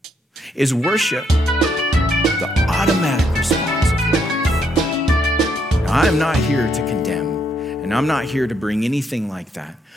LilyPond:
<<
  \new Staff \with { instrumentName = "Clean electric guitar" } { \time 4/4 \key d \major \tempo 4 = 190 r2 r8 a'8 b'8 a'8~ | a'8 b'8 d''8 d''8 e''8 d''8 fis''4 | g''8 e''4. r8 a'8 b'8 a'8~ | a'8 b'8 cis''8 cis''8 e''8 fis''8 e''4 |
d''8 d''4. r2 | r1 | r1 | }
  \new Staff \with { instrumentName = "Steel-string acoustic guitar" } { \time 4/4 \key d \major << { r1 | r4 <d a d' fis'>8 <d' fis'>8 r2 | r4 <e g cis' e'>8 <cis' e'>8 r4 <e g cis' e'>4 | r4 <e g cis' e'>8 <cis' e'>8 r4 <e g cis' e'>8 <cis' e'>8 |
r4 <d a d' fis'>8 <d' fis'>8 r4 <d a d' fis'>8 <d' fis'>8 | <d a d' fis'>1~ | <d a d' fis'>1 | } \\ { r1 | d2 fis,4 g,4 | a,2 e,2 | a,2 e,2 |
d2 a,2 | r1 | r1 | } >> }
  \new Staff \with { instrumentName = "Upright bass" } { \clef bass \time 4/4 \key d \major r1 | d,4. r8 a,,4. r8 | a,,4. r8 e,,4. r8 | a,,4. r8 e,,4. r8 |
d,4. r8 a,,4. r8 | d,1~ | d,1 | }
  \new DrumStaff \with { instrumentName = "Drums" } \drummode { \time 4/4 hh4 hh4 hh4 hh4 | <hh bd>8 hh8 <hh sn>8 hh8 <hh bd>8 hh8 <hh sn>8 hh8 | <hh bd>8 hh8 <hh sn>8 hh8 <hh bd sn>8 hh8 <hh sn>8 hh8 | <hh bd>8 hh8 <hh sn>8 hh8 <hh bd>8 hh8 <hh sn>8 hh8 |
<hh bd>8 hh8 <hh sn>8 hh8 <hh bd>8 hh8 <hh bd sn>8 hh8 | <bd tomfh>4 r4 r4 r4 | r4 r4 r4 r4 | }
>>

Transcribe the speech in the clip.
Is worship the automatic response of your life? Now, I am not here to condemn, and I'm not here to bring anything like that.